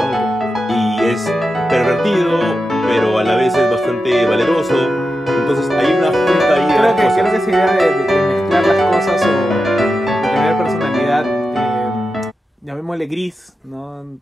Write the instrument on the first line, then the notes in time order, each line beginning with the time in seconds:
grand piano
Already playing: A2 A4 C#5 E5 A5
0.00 B4 G#5
0.13 A2 A4 F#5
0.41 A2 G#4 E5
0.55 B4 G#5
0.70 A2 A4 F#5
0.98 A2 G#4 E5
1.26 E3 G#4 D5
1.42 G#4 E5
1.55 E3 A4 F#5
1.70 G#4 E5
1.83 E3 G#4 D5
1.98 D4 B4
2.13 E3 E4 C#5
2.29 D4 B4
2.41 A2 E4 C#5
2.70 A2 C#4 A4
2.83 D4 B4
2.97 F#3 F#4 C#5
3.25 F#3 A4 F#5
3.54 F#3 F#4 D5
3.83 F#3 E4 C#5
4.12 F#3 F#4 D5
4.27 D4 B4
4.41 F#3 E4 C#5
4.69 C#3 F4 B4
4.98 C#3
5.26 C#3 F4 B4
5.57 C#3
5.70 F#4 D5
5.84 F#3 F#4 C#5
6.13 F#3 D4 B4
6.27 E4 C#5
6.40 F#3 F#4 D5
6.56 A4 F#5
6.69 F#3 C#5 A5
6.98 F#3 A4 F#5
7.25 F#3 G4 E5
7.53 F#3 A4 F#5
7.67 F#4 D5
7.80 F#3 G4 E5
8.08 G2 G4 D5
8.37 G2
8.51 E4 C#5
8.64 G2 G4 D5
8.79 A4 F#5
8.93 G2 G4 E5
9.07 F#4 D5
9.22 G#2 F4 C#5
9.50 G#2 D4 B4
9.65 F4 D5
9.78 A2 G4 E5
10.07 A2 C#5 A5
10.23 B4 G5
10.36 A2 A4 F#5
10.66 A2 G4 E5
10.81 E4 C#5
10.94 B2 F#4 D5
11.24 B2 F#4 D5
11.55 A2 A4 F#5
11.85 A2
12.14 A2 A4 E5